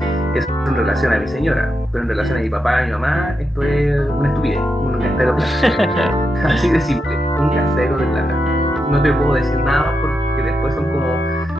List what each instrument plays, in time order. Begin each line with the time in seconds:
Already playing: tonewheel organ D2
0.01 hollow-body jazz guitar G3 B3 F4 A4, tonewheel organ D4 F4 B4
0.47 tonewheel organ D2 C4 F#4 A4
0.95 tonewheel organ A3 C4 F#4
1.25 tonewheel organ D2
1.40 tonewheel organ A1
2.03 tonewheel organ C2
2.19 tonewheel organ C#2, hollow-body jazz guitar D3 F#3 C4 E4
2.35 tonewheel organ D2
3.13 hollow-body jazz guitar D3 F#3 C4 E4
3.29 tonewheel organ A1
3.61 hollow-body jazz guitar D3 F#3 C4 E4
3.98 tonewheel organ D#4
4.08 tonewheel organ A3 B3 E4
4.23 tonewheel organ G1
4.55 tonewheel organ A3 B3 F4
5.00 hollow-body jazz guitar G3 B3 F4 A4, tonewheel organ D4 A4
5.04 tonewheel organ F4
5.15 tonewheel organ D2
5.50 tonewheel organ F4 A4 C5
5.77 tonewheel organ G2
5.93 tonewheel organ F2 B4, hollow-body jazz guitar G3 B3 F4 A4
6.09 tonewheel organ B1 D4 F4 A4
6.43 tonewheel organ C5
6.58 tonewheel organ B4
6.88 tonewheel organ B1 A4
7.03 tonewheel organ D2 D4 F4 B4
7.37 tonewheel organ D4 F4 A4
7.51 hollow-body jazz guitar G3 B3 F4 A4
7.83 tonewheel organ G4
7.97 tonewheel organ D2 C4 F#4 A4, hollow-body jazz guitar D3 F#3 C4 E4
8.29 tonewheel organ E4 F#4 B4
8.46 hollow-body jazz guitar D3 F#3 C4 E4
8.76 tonewheel organ D2 C4 F#4 A4
8.91 tonewheel organ A1
9.14 tonewheel organ A4
9.21 tonewheel organ E4 F#4 B4
9.68 tonewheel organ E4 G4 C#5
9.84 tonewheel organ A1
10.78 tonewheel organ E2
11.49 tonewheel organ D4
11.56 tonewheel organ E4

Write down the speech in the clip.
Eso en relación a mi señora, pero en relación a mi papá y mi mamá, esto es una estupidez, un gastero de plata. Así de simple, un gastero de plata. No te puedo decir nada más porque después son como